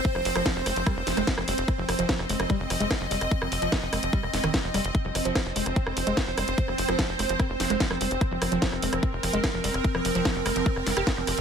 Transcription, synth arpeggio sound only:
X:1
M:4/4
L:1/16
Q:1/4=147
K:Fm
V:1 name="Synth arpeggio sound" clef=bass
z F, F, F, F, F, A, F, G, z F, A, z F, G, z | z F, F, F, F, F, A, F, G, z F, A, F, F, G, z | z F, F, F, F, F, A, F, G, z A, E, z F, G, z | z F, F, F, F, F, A, F, C z F, A, z F, G, z |
z F, F, F, z F, A, F, C z F, A, F, F, G, z | z F, F, F, F, F, A, F, C z F, A, z F, G, z | z F, F, F, F, F, A, F, C z G, G C F, F, z |]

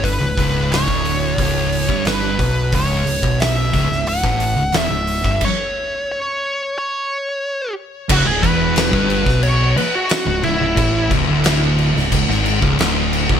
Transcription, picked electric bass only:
X:1
M:4/4
L:1/16
Q:1/4=89
K:C#m
V:1 name="Picked electric bass" clef=bass
=G,,, C,,, C,,,3 =D,,,3 C,,,3 G,,,3 B,,,2 | C,,,2 C,,, B,,,3 C,,, C,,,2 A,,,2 C,,, E,,, C,,,2 =G,,, | z16 | C,,, C,,, E,,,3 =G,,,2 B,,,3 z3 C,,, C,,, C,,, |
A,,,2 C,,, =D,,,4 C,,, C,,, G,,,2 C,,, D,,,3 C,,, |]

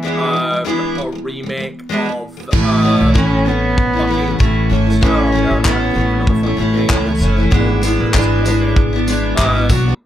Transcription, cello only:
X:1
M:4/4
L:1/16
Q:"Swing 16ths" 1/4=96
K:A
V:1 name="Cello"
E,6 z8 z2 | A,4 C2 B,6 A,4 | C4 B,4 A,4 A,3 z | z16 |]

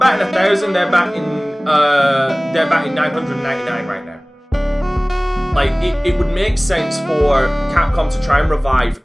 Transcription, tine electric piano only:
X:1
M:4/4
L:1/16
Q:"Swing 16ths" 1/4=107
K:Dmix
V:1 name="Tine electric piano" clef=bass
[F,G,B,D]4 z2 [F,G,B,D] z [F,G,B,D] z2 [F,G,B,D] z2 [E,G,B,C] z | [E,G,B,C]3 [E,G,B,C]3 [E,G,B,C]2 z2 [E,G,B,C] z4 z | [D,F,A,C]4 z2 [D,F,A,C] z [D,F,A,C] z2 [D,F,A,C] z2 [D,F,A,C] z | [D,F,A,C]3 [D,F,A,C]3 [D,F,A,C]2 z2 [D,F,A,C] z3 [D,F,A,C]2 |]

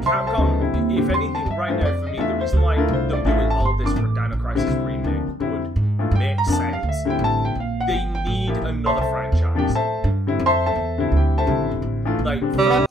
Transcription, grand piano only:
X:1
M:3/4
L:1/8
Q:"Swing" 1/4=168
K:Aphr
V:1 name="Grand piano"
[ceac'] [Acea]2 z3 | c' a [_e=e] c d _e | e c A B c d | e a c' d'3 |
z6 | z4 g b | a f e g a g | f _g =g g2 z |
z [ceac'] [Acea]3 [Gg] | [Acea]2 z2 [ceac'] [Acea]- | [Acea]2 [Gg] [Acea]2 z | z6 |]
V:2 name="Grand piano"
z2 [_D,_G,_C_E] [=D,=G,=C=E]2 [D,G,CG]- | [D,G,CG]2 z [E,A,DF] z2 | [E,A,DF] z2 [A,DEF]3 | [E,A,DF] z2 [C,F,B,D] z2 |
z [D,G,CE]3 [C,F,B,D] z | [D,G,CE] z2 [E,A,DF] z2 | [C,F,B,D] z2 [D,G,CE]3 | z4 z [F,B,EG] |
z4 z [C,F,B,D] | z3 [D,G,CE] z2 | z [D,G,CE]3 [D,G,CE]2- | [D,G,CE] [E,A,DF] z [D,G,CD]2 [D,G,CE] |]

